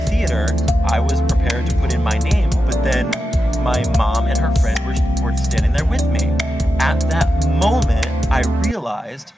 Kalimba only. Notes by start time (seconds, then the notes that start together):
Already playing: E5
0.68 F5
2.72 D5
3.13 E5
3.94 F5
4.75 G5
5.99 D5
6.40 E5
7.21 F5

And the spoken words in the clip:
theater, I was prepared to put in my name, but then my mom and her friend were, were standing there with me. At that moment, I realized,